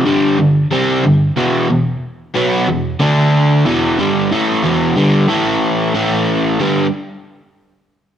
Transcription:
0.05 G2 D3 G3
0.38 G2 D3
0.71 C3 G3 C4
1.03 G2 D3
1.37 E2 B2 E3
1.70 E2 B2
2.34 B2 F#3 B3
2.68 E2 B2
3.00 D3 A3 D4
3.65 E2 B2 E3
3.98 G2 D3 G3
4.31 A2 E3 A3
4.63 E2 B2 E3
4.96 G2 D3 G3
5.28 A2 E3 A3
5.94 A2 E3 A3
6.60 G2 D3 G3

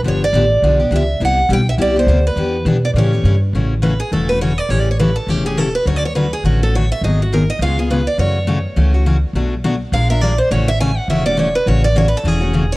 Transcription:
0.03 G1 D3 F3 B3 D4 G4
0.08 C#5
0.24 D5
0.33 A1 D3 F3 B3 D4 G4
0.62 B1 D3 F3 B3 D4 G4
0.79 B3 D4 G4
0.91 C#2 D3 F3 B3 D4 G4
0.96 E5
1.20 C2 C3 G3 B3 E4 G4
1.25 F#5
1.49 B1 C3 G3 B3 E4 G4
1.53 G5
1.69 E5
1.78 C2 C3 G3 B3 E4 G4 D5
1.96 B3 E4 G4 C5
2.07 D2 C3 G3 B3 E4 G4
2.27 B4
2.36 E2 E3 B3 D4 G4
2.65 B2 E3 B3 D4 G4
2.85 D5
2.94 A2 C#3 E3 A3 C#4 G4
2.98 C#5
3.13 A3 C#4 G4
3.24 G2 C#3 E3 A3 C#4 G4
3.53 A1 C#3 E3 A3 C#4 F#4
3.82 C#3 E3 A3 C#4 F#4 B4
4.00 G#4
4.12 E1 C#3 E3 A3 C#4 F#4 A4
4.29 A3 C#4 F#4 B4
4.41 C#3 E3 A3 C#4 F#4 C#5
4.58 D5
4.69 A1 C#3 E3 A3 C#4 G4 C#5
4.80 D5
4.91 C#5
4.99 C#3 E3 A3 C#4 G4 B4
5.16 A4
5.27 E1 C#3 E3 A3 C#4 G4
5.45 A3 C#4 G4 G#4
5.57 C#3 E3 A3 C#4 G4 A4
5.75 B4
5.86 D2 D3 F#3 A3 C#4 F#4 C#5
5.96 D5
6.05 C#5
6.15 D3 F#3 A3 C#4 F#4 B4
6.33 G#4
6.43 A1 D3 F#3 A3 C#4 F#4
6.62 A3 C#4 F#4 A4
6.75 D3 F#3 A3 C#4 F#4 C#5
6.92 E5
7.01 G#1 D#3 F#3 B3 D#4 G#4 D#5
7.22 F#4
7.33 D#3 F#3 B3 D#4 G#4 A#4
7.50 D#5
7.59 C#2 C#3 G#3 B3 F4 G#4 F5
7.78 B3 F4 G#4
7.90 C#3 G#3 B3 F4 G#4 B4
8.07 D5
8.18 F#2 C#3 E3 A3 C#4 F#4 C#5
8.47 C#3 E3 A3 C#4 F#4
8.76 C#2 C#3 E3 A3 C#4 F#4
8.94 A3 C#4 F#4
9.06 C#3 E3 A3 C#4 F#4
9.33 B1 B2 F#3 A3 D4 F#4
9.64 B2 F#3 A3 D4 F#4
9.92 A#1 F3 G#3 D4 F4 A#4 F5
10.10 D4 F4 A#4 E5
10.21 F3 G#3 D4 F4 A#4 D5
10.38 C5
10.51 A1 C#3 E3 A3 C#4 F#4 C#5
10.68 E5
10.80 C#3 E3 A3 C#4 F#4 G#5
10.97 F#5
11.08 E1 C#3 E3 A3 C#4 F#4 E5
11.25 A3 C#4 F#4 D5
11.37 C#3 E3 A3 C#4 F#4 C#5
11.55 B4
11.66 A1 C#3 E3 A3 C#4 F#4 C#5
11.84 D5
11.96 C#3 E3 A3 C#4 F#4 C#5
12.08 B4
12.17 A4
12.24 E1 C#3 E3 A3 C#4 F#4 G#4
12.40 A3 C#4 F#4
12.53 C#3 E3 A3 C#4 F#4
12.72 C#5

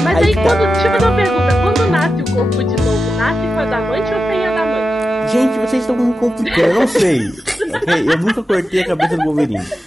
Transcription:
0.09 E2 G3 D4 F#4
0.23 kick, closed hi-hat
0.36 A3
0.48 G3, closed hi-hat
0.60 G3 D4 F#4
0.74 closed hi-hat
0.98 G2 A3 B3 F#4, kick, closed hi-hat
1.25 closed hi-hat
1.38 F#2
1.49 A3 B3 F#4, kick, closed hi-hat
1.76 F#2, snare, closed hi-hat
1.87 E3 A3 B3 F#4
2.01 closed hi-hat
2.26 G2 F#5, closed hi-hat
2.38 A3 B3 F#4
2.52 D5, closed hi-hat
2.74 A3 C#4
2.78 A1 A3 E4, kick, crash

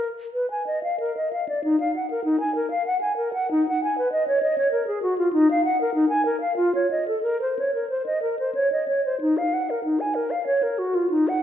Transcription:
0.34 B4
0.51 G#5
0.67 D#5
0.83 F5
1.00 A#4
1.17 D#5
1.33 F5
1.49 D5
1.64 D#4
1.80 F5
1.96 F#5
2.10 A#4
2.24 D#4
2.40 G#5
2.55 A#4
2.71 F5
2.86 F#5
3.01 G#5
3.17 A#4
3.33 F#5
3.51 D#4
3.69 F#5
3.84 G#5
3.98 B4
4.12 D#5
4.28 C#5
4.43 D#5
4.58 C#5
4.72 A#4
4.87 G#4
5.03 F#4
5.18 F4
5.33 D#4
5.51 F5
5.65 F#5
5.81 A#4
5.94 D#4
6.09 G#5
6.26 A#4
6.41 F5
6.57 F4
6.75 C#5
6.91 D#5
7.08 A4
7.23 A#4
7.42 C5
7.59 C#5
7.74 A#4
7.90 C5
8.06 D#5
8.23 A#4
8.39 C5
8.55 C#5
8.72 D#5
8.88 C#5
9.05 C5
9.21 D#4
9.38 F5
9.54 F#5
9.70 A#4
9.84 D#4
10.00 G#5
10.15 A#4
10.31 F5
10.47 C#5
10.63 A#4
10.78 F#4
10.95 F4
11.10 D#4
11.28 F#5

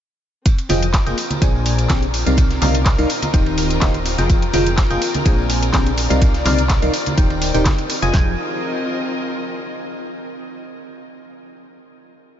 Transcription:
0.46 C4, kick, closed hi-hat, ride, tambourine
0.58 closed hi-hat, ride, tambourine
0.69 F1 F3 F4 G#4 D#5 G5, open hi-hat, ride, tambourine, high conga
0.78 F4 A#4 D#5
0.82 closed hi-hat, tambourine
0.94 kick, snare, clap, closed hi-hat, ride, tambourine
1.06 F1 A#3 F4 G#4 D#5 G5, closed hi-hat, tambourine
1.18 open hi-hat, ride, tambourine
1.30 closed hi-hat, tambourine, high conga
1.42 A#1 A#2 D4 G#4 C5 G#5, kick, closed hi-hat, ride, tambourine
1.55 tambourine
1.61 D5
1.66 open hi-hat, ride, tambourine
1.78 closed hi-hat, tambourine
1.89 A#1 C3 D4 G#4 C5 G5, kick, snare, clap, closed hi-hat, ride, tambourine, high conga
2.02 closed hi-hat, tambourine
2.14 open hi-hat, ride, tambourine
2.26 C2 C3 D#4 A#4 D5 F5, closed hi-hat, tambourine
2.37 kick, closed hi-hat, ride, tambourine
2.51 snare, closed hi-hat, tambourine
2.58 D#5
2.62 C2 C3 D#4 A#4 D5 F5, clap, open hi-hat, ride, tambourine, high conga
2.75 closed hi-hat, tambourine
2.85 kick, snare, clap, closed hi-hat, ride, tambourine
2.98 C2 D#3 D#4 A#4 D5 F5, closed hi-hat, tambourine
3.10 open hi-hat, ride, tambourine
3.22 closed hi-hat, ride, tambourine, high conga
3.34 D#1 D#3 D#4 G4 C5 G5, kick, closed hi-hat, ride, tambourine
3.46 ride, tambourine
3.58 open hi-hat, ride, tambourine
3.70 closed hi-hat, tambourine
3.81 D#1 D#3 D#4 G4 C5 F5, kick, snare, clap, closed hi-hat, ride, tambourine, high conga
3.94 closed hi-hat, ride, tambourine
4.06 open hi-hat, ride, tambourine
4.18 F1 F3 F4 G#4 D#5 G5, snare, closed hi-hat, tambourine
4.30 kick, closed hi-hat, ride, tambourine
4.42 closed hi-hat, ride, tambourine
4.53 F1 F3 F4 G#4 D#5 G5, open hi-hat, ride, tambourine, high conga
4.66 closed hi-hat, tambourine
4.77 kick, snare, clap, closed hi-hat, ride, tambourine
4.90 F1 A#3 F4 G#4 D#5 G5, closed hi-hat, tambourine
5.02 open hi-hat, ride, tambourine
5.14 closed hi-hat, tambourine, high conga
5.26 A#1 A#2 D4 G#4 C5 D5 G#5, kick, closed hi-hat, ride, tambourine
5.38 tambourine
5.49 open hi-hat, ride, tambourine
5.63 closed hi-hat, tambourine
5.73 A#1 C3 D4 G#4 C5 G5, kick, snare, clap, closed hi-hat, ride, tambourine, high conga
5.86 closed hi-hat, tambourine
5.97 open hi-hat, ride, tambourine
6.10 C2 C3 D#4 A#4 D5 F5, closed hi-hat, tambourine
6.22 kick, closed hi-hat, ride, tambourine
6.34 snare, closed hi-hat, tambourine
6.45 C2 C3 D#4 A#4 D5 F5, clap, open hi-hat, ride, tambourine, high conga
6.58 closed hi-hat, tambourine
6.69 kick, snare, clap, closed hi-hat, ride, tambourine
6.82 C2 D#3 D#4 A#4 D5 F5, closed hi-hat, tambourine
6.93 open hi-hat, ride, tambourine
7.06 closed hi-hat, ride, tambourine, high conga
7.17 D#1 D#3 D#4 G4 C5 G5, kick, closed hi-hat, ride, tambourine
7.30 ride, tambourine
7.42 open hi-hat, ride, tambourine
7.54 D#1 D#3 D#4 G4 C5 G5, closed hi-hat, tambourine
7.65 kick, snare, clap, closed hi-hat, ride, tambourine, high conga
7.78 closed hi-hat, ride, tambourine
7.90 open hi-hat, ride, tambourine
8.02 F1 F3 F4 G#4 D#5 G#5, snare, closed hi-hat, tambourine
8.13 F1 C4 F4 G#4 D#5 G5, kick, snare, clap
8.21 F4
8.29 A#4
8.36 D#5

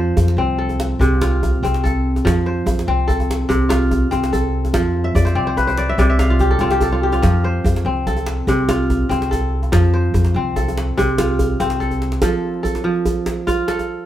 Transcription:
Already playing: F2 F3 C4 A4 C5
0.17 F2, djembe tone, djembe bass
0.28 djembe slap
0.37 C2 C4
0.58 A4, djembe slap
0.69 djembe tone
0.80 djembe slap
0.99 C2 C3, djembe bass
1.22 F4, djembe slap, djembe tone
1.43 djembe slap, djembe bass
1.54 djembe slap
1.63 C2 C4, djembe tone
1.74 djembe slap
1.84 A4, djembe slap, djembe bass
2.16 djembe tone
2.25 F2 F3, djembe slap, djembe bass
2.46 C5
2.66 F2, djembe tone, djembe bass
2.79 djembe slap
2.87 C2 C4
3.00 djembe slap
3.08 A4, djembe slap, djembe bass
3.20 djembe tone
3.31 djembe slap
3.41 djembe slap
3.49 C2 C3, djembe bass
3.69 F4, djembe slap, djembe tone
3.91 djembe slap, djembe bass
4.11 C2 C4, djembe slap, djembe tone
4.24 djembe slap
4.33 A4, djembe bass
4.65 djembe tone
4.73 F2 F3, djembe slap, djembe bass
5.04 E5
5.15 F2 D5, djembe tone, djembe bass
5.25 C5, djembe slap
5.35 C2 C4 D5
5.47 C5
5.57 B4, djembe slap, djembe bass
5.67 C5, djembe tone
5.78 D5, djembe slap
5.88 E5, djembe slap
5.98 C2 C3 D5, djembe bass
6.10 E5
6.19 F5, djembe slap, djembe tone
6.30 F4
6.39 G4, djembe slap, djembe bass
6.51 A4
6.59 C2 C4 F4, djembe slap, djembe tone
6.71 G4, djembe slap
6.81 A4, djembe bass
6.92 F4
7.03 G4
7.12 F4, djembe tone
7.22 F2 F3, djembe slap, djembe bass
7.44 C5
7.64 F2, djembe tone, djembe bass
7.76 djembe slap
7.85 C2 C4
7.97 djembe slap
8.07 A4, djembe slap, djembe bass
8.17 djembe tone
8.27 djembe slap
8.37 djembe slap
8.47 C2 C3, djembe bass
8.69 F4, djembe slap, djembe tone
8.90 djembe slap, djembe bass
9.09 C2 C4, djembe slap, djembe tone
9.22 djembe slap
9.31 A4, djembe bass
9.63 djembe tone
9.72 F2 F3, djembe slap, djembe bass
9.84 djembe slap
9.94 C5, djembe slap
10.05 djembe slap
10.14 F2, djembe slap, djembe tone, djembe bass
10.25 djembe slap
10.34 C2 C4
10.56 A4, djembe slap, djembe bass
10.68 djembe tone
10.77 djembe slap
10.97 C2 C3, djembe bass
11.08 djembe slap
11.18 F4, djembe slap, djembe tone
11.39 djembe bass
11.50 djembe slap
11.60 C2 C4, djembe slap, djembe tone
11.70 djembe slap
11.80 A4, djembe bass
11.91 djembe bass
12.02 djembe slap
12.12 djembe slap
12.22 F3 A4, djembe slap, djembe tone, djembe bass
12.54 djembe slap
12.63 A4, djembe bass
12.75 djembe slap, djembe tone
12.84 F3
12.96 djembe slap
13.06 djembe bass
13.26 djembe slap, djembe tone
13.47 F4, djembe bass
13.68 A4, djembe slap
13.79 djembe tone

